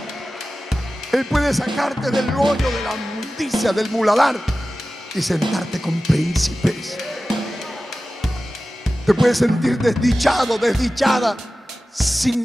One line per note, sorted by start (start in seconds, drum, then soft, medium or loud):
0.09 ride medium
0.40 ride medium
0.71 kick loud
0.71 ride loud
1.03 ride medium
1.35 kick medium
1.35 ride medium
1.67 snare medium
1.97 mid tom medium
2.13 snare medium
2.28 floor tom loud
2.44 snare medium
2.59 kick loud
2.59 crash loud
2.91 ride medium
3.23 ride medium
3.54 snare loud
3.54 ride medium
3.85 ride medium
4.16 ride medium
4.48 kick loud
4.48 ride loud
4.79 ride medium
5.11 ride medium
5.42 snare loud
5.42 ride loud
5.73 ride medium
6.05 ride medium
6.36 kick loud
6.36 ride loud
6.67 ride medium
6.99 ride medium
7.30 snare loud
7.30 ride loud
7.61 ride medium
7.92 ride medium
8.24 kick loud
8.24 ride loud
8.55 ride medium
8.86 kick medium
8.86 ride medium
9.18 snare medium
9.49 high tom medium
9.64 mid tom medium
9.80 mid tom medium
9.96 floor tom medium
10.11 kick loud
10.11 crash medium
10.43 closed hi-hat medium
10.75 kick medium
10.75 closed hi-hat medium
11.06 snare loud
11.06 closed hi-hat medium
11.38 closed hi-hat medium
11.69 closed hi-hat medium
12.00 kick loud
12.00 closed hi-hat medium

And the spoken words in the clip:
Él puede sacarte del hoyo de la mundicia, del muladar y sentarte con príncipes. Te puedes sentir desdichado, desdichada, sin